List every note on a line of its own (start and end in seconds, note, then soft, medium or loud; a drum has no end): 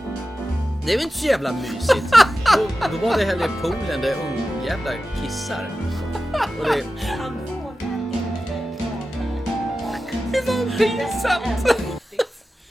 0.00 0.45 B1 medium
0.00 0.14 G3 medium
0.00 0.79 A3 medium
0.00 0.14 A3 medium
0.00 0.79 D4 medium
0.00 0.79 F4 medium
0.00 0.79 B4 medium
0.04 0.15 B3 medium
0.04 0.15 D4 medium
0.04 0.15 F4 medium
0.15 0.38 G3 medium
0.15 0.39 B3 medium
0.15 0.39 F4 medium
0.15 0.39 A4 medium
0.15 closed hi-hat medium
0.37 0.48 G3 medium
0.37 0.48 A3 medium
0.37 0.48 B3 medium
0.37 0.48 D4 medium
0.37 0.49 F4 medium
0.37 open hi-hat soft
0.48 1.00 D2 medium
0.48 0.71 G3 medium
0.48 0.72 B3 soft
0.48 0.73 F4 soft
0.48 0.73 A4 medium
0.48 kick soft
0.48 open hi-hat soft
0.82 1.05 G3 medium
0.82 1.05 B3 medium
0.82 1.05 F4 medium
0.82 1.06 A4 medium
0.82 closed hi-hat soft
1.03 muted upright bass stroke soft
1.03 open hi-hat soft
1.15 1.66 B1 medium
1.15 1.38 B2 soft
1.15 1.38 F3 soft
1.15 1.39 A3 medium
1.15 1.39 D4 medium
1.15 kick soft
1.15 open hi-hat soft
1.47 1.70 B2 medium
1.47 1.81 F3 medium
1.47 1.71 F3 medium
1.47 1.81 A3 medium
1.47 1.72 A3 medium
1.47 1.81 B3 medium
1.47 1.82 D4 medium
1.47 1.72 D4 medium
1.47 1.82 F4 medium
1.47 closed hi-hat medium
1.70 muted upright bass stroke soft
1.70 snare soft
1.70 open hi-hat soft
1.80 2.12 E2 medium
1.80 2.04 E3 soft
1.80 2.05 B3 soft
1.80 2.05 D4 soft
1.80 2.06 G#4 medium
1.80 high tom soft
1.94 high tom medium
2.05 floor tom medium
2.14 2.46 B1 medium
2.14 2.37 E3 medium
2.14 2.38 B3 medium
2.14 2.38 D4 medium
2.14 2.38 G#4 medium
2.14 snare soft
2.36 kick medium
2.36 crash medium
2.47 3.11 A1 medium
2.47 2.70 A2 soft
2.47 2.69 E3 medium
2.47 2.71 G3 soft
2.47 2.69 A3 medium
2.47 2.71 C4 soft
2.47 2.69 C4 medium
2.47 2.72 E4 medium
2.47 2.69 G4 medium
2.47 kick soft
2.69 3.14 G3 medium
2.69 3.14 C4 medium
2.69 3.15 E4 medium
2.69 3.15 A4 medium
2.69 kick medium
2.69 ride medium
2.80 3.03 A2 medium
2.80 3.31 G3 medium
2.80 3.04 G3 medium
2.80 3.31 A3 soft
2.80 3.31 C4 soft
2.80 3.04 C4 medium
2.80 3.32 E4 medium
2.80 3.05 E4 medium
2.80 3.31 B4 soft
2.93 snare soft
3.03 snare soft
3.13 3.77 E1 medium
3.13 3.36 A2 soft
3.13 3.37 G3 soft
3.13 3.37 G3 medium
3.13 3.38 C4 soft
3.13 3.36 C4 medium
3.13 3.37 E4 medium
3.13 3.38 E4 soft
3.13 3.36 B4 medium
3.13 kick soft
3.13 open hi-hat soft
3.36 3.67 C4 medium
3.36 3.67 G4 medium
3.36 3.67 A4 medium
3.36 3.67 E5 loud
3.47 3.70 A2 medium
3.47 3.70 G3 medium
3.47 3.71 C4 medium
3.47 3.71 E4 medium
3.47 snare soft
3.47 closed hi-hat soft
3.69 4.48 C4 medium
3.69 4.46 F#4 medium
3.69 4.48 A4 medium
3.69 4.48 D5 loud
3.69 kick soft
3.69 open hi-hat soft
3.80 4.44 D2 medium
3.80 4.03 D3 soft
3.80 4.04 F#3 soft
3.80 4.04 C4 soft
3.80 4.05 E4 medium
3.80 kick soft
3.80 open hi-hat soft
4.13 4.36 D3 medium
4.13 4.37 F#3 medium
4.13 4.65 F#3 soft
4.13 4.65 A3 soft
4.13 4.37 C4 medium
4.13 4.65 C4 soft
4.13 4.66 D4 soft
4.13 4.38 E4 medium
4.13 4.66 E4 medium
4.13 closed hi-hat medium
4.36 snare medium
4.36 open hi-hat soft
4.47 5.11 A1 medium
4.47 4.70 D3 soft
4.47 4.71 F#3 soft
4.47 4.69 A3 medium
4.47 4.71 C4 medium
4.47 4.67 E4 medium
4.47 4.72 E4 soft
4.47 4.69 F#4 medium
4.47 4.69 C5 medium
4.47 kick soft
4.47 open hi-hat soft
4.68 5.02 F#3 medium
4.68 5.02 C4 medium
4.68 5.02 E4 medium
4.68 5.02 A4 loud
4.68 kick medium
4.68 ride medium
4.80 5.03 D3 medium
4.80 5.04 F#3 medium
4.80 5.04 C4 medium
4.80 5.04 E4 medium
5.01 5.80 A3 medium
5.01 5.76 D4 medium
5.01 5.80 F4 medium
5.01 5.77 B4 loud
5.01 open hi-hat soft
5.14 5.77 G1 medium
5.14 5.37 G3 soft
5.14 5.37 B3 soft
5.14 5.38 F4 medium
5.14 5.38 A4 soft
5.14 kick soft
5.14 open hi-hat soft
5.48 5.70 G3 medium
5.48 5.71 B3 medium
5.48 5.71 F4 medium
5.48 5.71 A4 medium
5.48 closed hi-hat soft
5.67 5.79 E3 medium
5.67 5.79 G#3 medium
5.67 5.79 B3 medium
5.67 5.80 D4 medium
5.67 5.80 E4 medium
5.67 open hi-hat soft
5.77 6.31 E1 medium
5.77 6.03 E3 soft
5.77 6.42 G#3 medium
5.77 6.42 D4 medium
5.77 6.42 E4 medium
5.77 6.42 B4 medium
5.77 kick soft
5.77 open hi-hat soft
5.81 6.04 B3 soft
5.81 6.04 D4 soft
5.81 6.05 G#4 soft
6.01 6.12 E3 medium
6.01 6.12 G#3 medium
6.01 6.13 B3 medium
6.01 6.13 D4 medium
6.01 6.13 E4 medium
6.13 6.36 E3 medium
6.13 6.37 B3 medium
6.13 6.37 D4 medium
6.13 6.38 G#4 medium
6.13 closed hi-hat soft
6.34 6.45 E2 medium
6.46 7.10 A1 medium
6.46 6.70 A2 soft
6.46 6.78 G3 medium
6.46 6.71 G3 soft
6.46 6.78 C4 medium
6.46 6.71 C4 soft
6.46 6.78 E4 medium
6.46 6.78 A4 medium
6.46 kick soft
6.46 open hi-hat soft
6.51 6.72 E4 soft
6.80 7.03 A2 medium
6.80 7.01 E3 medium
6.80 7.04 G3 medium
6.80 7.00 A3 medium
6.80 7.00 C4 medium
6.80 7.04 C4 medium
6.80 7.05 E4 medium
6.80 7.02 G4 medium
6.80 closed hi-hat medium
7.01 7.47 E3 medium
7.01 7.12 F#3 medium
7.01 7.12 A3 medium
7.01 7.47 A3 medium
7.01 7.47 C4 medium
7.01 7.13 C4 medium
7.01 7.13 D4 medium
7.01 7.13 E4 medium
7.01 7.47 F#4 medium
7.01 kick medium
7.01 ride medium
7.13 7.64 D2 medium
7.13 7.36 D3 soft
7.13 7.37 F#3 soft
7.13 7.37 C4 soft
7.17 7.38 E4 medium
7.35 7.46 F#3 medium
7.35 7.46 A3 soft
7.35 7.46 C4 soft
7.35 7.46 D4 soft
7.35 7.46 E4 medium
7.46 7.70 D3 medium
7.46 7.70 F#3 medium
7.46 7.71 C4 medium
7.46 7.71 E4 medium
7.46 closed hi-hat medium
7.68 muted upright bass stroke soft
7.80 8.12 G2 medium
7.80 8.03 G3 soft
7.80 9.13 G3 medium
7.80 8.32 A3 soft
7.80 8.32 B3 soft
7.80 8.04 B3 medium
7.80 9.13 B3 medium
7.80 9.13 F4 medium
7.80 8.33 F4 medium
7.80 8.04 F4 medium
7.80 9.13 A4 medium
7.80 8.04 A4 soft
7.80 kick soft
7.80 ride medium
8.13 8.45 F2 medium
8.13 8.36 G3 medium
8.13 8.37 B3 medium
8.13 8.37 F4 medium
8.13 8.37 A4 medium
8.13 8.35 F5 medium
8.13 kick soft
8.13 snare medium
8.13 hi-hat pedal medium
8.13 ride medium
8.35 8.46 E5 medium
8.35 ride soft
8.47 8.79 E2 medium
8.47 8.69 G3 soft
8.47 8.70 B3 soft
8.47 8.71 F4 soft
8.47 8.99 D5 medium
8.47 kick soft
8.47 ride medium
8.51 8.71 A4 soft
8.79 9.12 D2 medium
8.79 9.03 G3 medium
8.79 9.03 B3 medium
8.79 9.03 F4 medium
8.79 9.04 A4 medium
8.79 kick soft
8.79 snare medium
8.79 hi-hat pedal medium
8.79 ride medium
9.01 ride soft
9.13 9.45 C2 medium
9.13 9.36 C3 medium
9.13 10.45 E3 medium
9.13 10.42 A#3 soft
9.13 9.36 A#3 medium
9.13 10.45 C4 medium
9.13 10.45 D4 medium
9.13 10.42 D4 soft
9.13 9.37 D4 medium
9.13 10.43 E4 medium
9.13 9.37 E4 medium
9.13 10.45 A#4 medium
9.13 kick soft
9.13 ride medium
9.46 9.79 A1 medium
9.46 9.69 C3 medium
9.46 9.69 A#3 medium
9.46 9.70 D4 medium
9.46 9.70 E4 medium
9.46 9.67 G5 medium
9.46 kick soft
9.46 snare medium
9.46 hi-hat pedal medium
9.46 ride medium
9.69 9.80 F5 medium
9.79 9.99 A#1 medium
9.79 10.02 C3 soft
9.79 10.03 A#3 soft
9.79 10.04 D4 soft
9.79 10.32 E5 medium
9.79 kick soft
9.79 ride medium
9.84 10.04 E4 soft
10.01 muted upright bass stroke soft
10.12 10.45 C2 medium
10.12 10.36 C3 medium
10.12 10.36 A#3 medium
10.12 10.37 D4 medium
10.12 10.37 E4 medium
10.12 kick soft
10.12 snare medium
10.12 hi-hat pedal medium
10.12 ride medium
10.34 ride soft
10.46 10.77 G1 medium
10.46 10.69 G3 medium
10.46 11.78 G3 medium
10.46 10.98 A3 soft
10.46 10.98 B3 soft
10.46 11.78 B3 medium
10.46 10.69 B3 medium
10.46 11.78 F4 medium
10.46 10.99 F4 medium
10.46 10.70 F4 soft
10.46 11.98 A4 medium
10.46 kick soft
10.46 ride medium
10.50 10.71 A4 medium
10.57 snare soft
10.68 snare soft
10.78 11.11 A1 medium
10.78 11.02 G3 medium
10.78 11.02 B3 medium
10.78 11.03 F4 medium
10.78 11.03 A4 medium
10.78 11.01 A5 medium
10.78 kick soft
10.78 snare medium
10.78 hi-hat pedal medium
10.78 ride medium
10.99 11.13 G5 medium
10.99 ride medium
11.11 11.44 B1 medium
11.11 11.35 G3 soft
11.11 11.32 A3 soft
11.11 11.32 B3 soft
11.11 11.36 B3 soft
11.11 11.32 F4 soft
11.11 11.36 F4 soft
11.11 11.64 F5 medium
11.11 kick soft
11.11 ride medium
11.16 11.37 A4 medium
11.45 11.65 C2 medium
11.45 11.68 G3 medium
11.45 11.69 B3 medium
11.45 11.69 F4 medium
11.45 11.69 A4 medium
11.45 kick soft
11.45 snare medium
11.45 hi-hat pedal medium
11.45 ride medium
11.67 muted upright bass stroke soft
11.67 ride soft
11.78 11.98 D2 medium
11.78 11.98 D3 medium
11.78 11.98 F3 medium
11.78 11.98 C4 medium
11.78 11.98 C4 soft
11.78 11.98 C4 medium
11.78 11.98 D4 medium
11.78 11.98 E4 medium
11.78 11.98 F4 medium
11.78 11.98 A4 medium
11.78 kick soft
11.78 ride medium